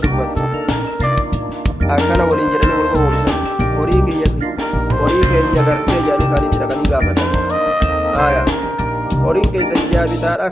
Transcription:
<<
  \new Staff \with { instrumentName = "Trumpet" } { \time 4/4 \key c \dorian \tempo 4 = 93 g'8 a'8 bes'8 d''8 r4 bes'8 c''8~ | c''8 a'8 g'4. r8 bes'8 c''8~ | c''8 a'8 g'4. r8 c''8 ees''8~ | ees''8 c''8 bes'4. r4. | }
  \new Staff \with { instrumentName = "Tonewheel organ" } { \time 4/4 \key c \dorian <bes d' ees' g'>8. <bes d' ees' bes'>8 <ees' a'>16 <bes d' ees' f'>4 r16 <bes d' ees' g'>16 <bes d' ees' bes'>8. r16 | <bes d' ees' a'>8. <bes d' ees' a'>8 <ees' a'>16 <bes d' ees' g'>4 r16 <bes d' ees' f'>16 <bes d' ees' g'>8. r16 | <bes d' ees' f'>8. <bes d' ees' g'>8 <ees' g'>16 <bes d' ees' a'>4 r16 <bes d' ees' g'>16 <bes d' ees' bes'>8. r16 | <bes c' ees' a'>8. <bes d' ees' g'>8 <ees' g'>16 <bes d' ees' g'>4 r16 <bes d' ees' g'>16 <bes d' ees' a'>8. r16 | }
  \new Staff \with { instrumentName = "Upright bass" } { \clef bass \time 4/4 \key c \dorian c,16 r16 c16 r16 bes,,16 r16 c16 r16 a,16 r16 ees,16 f,4 r16 | ees,8 c,8 ees,16 r16 bes,,8 c,16 r16 bes,,16 r8 bes,,8. | c,16 r16 c16 r16 bes,,16 r16 c16 r16 a,16 r16 ees,16 f,4 r16 | ees,8 c,8 ees,16 r16 bes,,8 c,16 r16 bes,,16 r8 bes,,8. | }
  \new DrumStaff \with { instrumentName = "Drums" } \drummode { \time 4/4 <hh bd>8 hh8 <hh sn>8 hh16 bd16 hh16 sn16 <hh bd>8 <hh sn>16 bd16 hh8 | <hh bd>8 hh16 sn16 <hh sn>16 sn16 hh8 hh16 sn16 <hh bd>8 sn8 toml16 sn16 | <cymc hh bd>8 hh8 <hh sn>8 hh16 bd16 hh16 sn16 <hh bd>8 <hh sn>16 bd16 hh8 | <hh bd>8 hh8 <hh sn>8 hh8 hh8 <hh bd>8 <hh sn>16 <bd sn>16 hho8 | }
>>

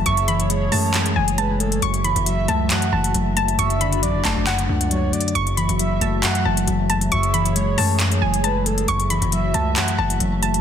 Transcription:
<<
  \new Staff \with { instrumentName = "Synth pluck" } { \time 4/4 \key fis \minor \tempo 4 = 136 cis'''8 b''4 a''8 r8 gis''8 a''8 r8 | cis'''8 b''4 a''4 a''4 a''8 | cis'''8 b''4 a''8 fis''2 | cis'''8 b''4 a''4 a''4 a''8 |
cis'''8 b''4 a''8 r8 gis''8 a''8 r8 | cis'''8 b''4 a''4 a''4 a''8 | }
  \new Staff \with { instrumentName = "Soft synth lead" } { \time 4/4 \key fis \minor e''4 cis''4 r4 b'8 a'8 | r4 e''4 fis''4 r4 | e''4 d''4 r4 cis''8 d''8 | r4 e''4 fis''4 r4 |
e''4 cis''4 r4 b'8 a'8 | r4 e''4 fis''4 r4 | }
  \new Staff \with { instrumentName = "Analog synth pad" } { \time 4/4 \key fis \minor << { <gis' cis''>1 | <fis' e''>1 | <fis' d''>1 | <fis' e''>1 |
<gis' cis''>1 | <fis' e''>1 | } \\ { fis1~ | fis1 | d'1 | fis1~ |
fis1~ | fis1 | } >> }
  \new Staff \with { instrumentName = "Synth keys" } { \clef bass \time 4/4 \key fis \minor fis,8 e8 gis8 a8 fis,8 e8 gis8 a8 | fis,8 e8 fis8 a8 fis,8 e8 fis8 a8 | fis,8 d8 fis8 a8 fis,8 d'8 fis8 a8 | fis,8 e8 fis8 a8 fis,8 e8 fis8 a8 |
fis,8 e8 gis8 a8 fis,8 e8 gis8 a8 | fis,8 e8 fis8 a8 fis,8 e8 fis8 a8 | }
  \new Staff \with { instrumentName = "808-style bass" } { \clef bass \time 4/4 \key fis \minor fis,,4. fis,4 fis,,4. | fis,,8. fis,,8. cis,8 r8 fis,,8 fis,,4 | fis,,4 a,,16 fis,,16 fis,,16 fis,,8. cis,4 r8 | fis,,8. fis,,8. fis,,8 r8 fis,,8 fis,,4 |
fis,,4. fis,4 fis,,4. | fis,,8. fis,,8. cis,8 r8 fis,,8 fis,,4 | }
  \new DrumStaff \with { instrumentName = "Drums" } \drummode { \time 4/4 hh16 hh16 hh16 hh16 hh8 hho8 <hc hh>16 hh8 hh16 hh8 hh16 hh16 | hh16 hh16 hh16 hh16 hh8 hh8 <hc hh>16 hh8 hh16 hh8 hh16 hh16 | hh16 hh16 hh16 hh16 hh8 <hc hh>8 <hc hh>16 hh8 hh16 \tuplet 3/2 { hh16 r16 r16 hh16 hh16 hh16 } | hh16 hh16 hh16 hh16 hh8 hh8 <hc hh>16 hh8 hh16 hh8 hh16 hh16 |
hh16 hh16 hh16 hh16 hh8 hho8 <hc hh>16 hh8 hh16 hh8 hh16 hh16 | hh16 hh16 hh16 hh16 hh8 hh8 <hc hh>16 hh8 hh16 hh8 hh16 hh16 | }
>>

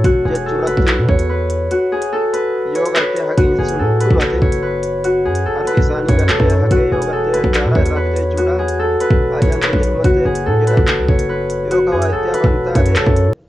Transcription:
<<
  \new Staff \with { instrumentName = "Harp" } { \time 4/4 \key fis \minor \tempo 4 = 144 fis'8 gis'8 a'8 b'8 r8 cis''8 b'4 | fis'8 gis'8 a'8 b'8 r8 cis''8 b'4 | fis'8 gis'8 a'8 b'8 r8 cis''8 b'4 | fis'8 gis'8 a'8 b'8 r8 cis''8 a'4 |
fis'8 gis'8 a'8 b'8 r8 cis''8 b'4 | fis'8 gis'8 a'8 b'8 r8 cis''8 b'4 | fis'8 gis'8 a'8 b'8 r8 cis''8 b'4 | fis'8 gis'8 a'8 b'8 r8 cis''8 a'4 | }
  \new Staff \with { instrumentName = "808-style bass" } { \clef bass \time 4/4 \key fis \minor e,,8 e,,4 fis,,16 b,,8 b,16 e,4. | r1 | fis,,8 fis,,8 a,8. fis,,8 cis,16 fis,,4.~ | fis,,8 fis,8 fis,,8 r16 e,,8. fis,8 e,,16 fis,8 a,16 |
e,,8 e,,4 fis,,16 b,,8 b,16 e,4.~ | e,4. r16 e,,8. e,,8. b,,8 d,,16 | fis,,8 fis,,8 a,8. fis,,8 cis,16 fis,,4.~ | fis,,8 fis,8 fis,,8 r16 e,,8. fis,8 e,,16 fis,8 a,16 | }
  \new DrumStaff \with { instrumentName = "Drums" } \drummode { \time 4/4 <hh bd>8. hh16 r8 hh16 bd16 <hc hh>8 bd16 hh16 r8 hh8 | hh8. hh16 r8 hh8 r8 hh16 hh16 <hc hh>8 hh8 | <hh bd>8. hh16 r8 hh16 bd16 <hc hh>8 bd16 hh16 r8 hh8 | hh8. hh16 r8 hh16 bd16 r8 <hh bd>16 hh16 <hc hh>16 bd16 hh8 |
<hh bd>8. hh16 r8 hh16 bd16 <hc hh>8 bd16 hh16 r8 hh8 | hh8. hh16 r8 hh16 bd16 r8 <hh bd>16 hh16 <hc hh>16 bd16 hh8 | <hh bd>8. hh16 r8 hh16 bd16 <hc hh>8 bd16 hh16 r8 hh8 | hh8. hh16 r8 hh16 bd16 r8 <hh bd>16 hh16 <hc hh>16 bd16 hh8 | }
>>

